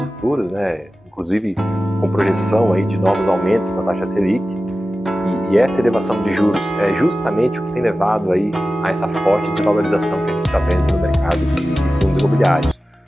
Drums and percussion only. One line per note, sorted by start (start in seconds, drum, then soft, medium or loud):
10.45 kick loud
10.45 closed hi-hat medium
10.71 closed hi-hat soft
10.89 kick medium
10.89 closed hi-hat medium
11.14 kick loud
11.14 closed hi-hat soft
11.32 clap loud
11.32 closed hi-hat medium
11.57 cross-stick loud
11.57 closed hi-hat medium
11.76 closed hi-hat medium
12.01 kick loud
12.01 closed hi-hat medium
12.19 closed hi-hat medium
12.45 closed hi-hat soft
12.63 closed hi-hat medium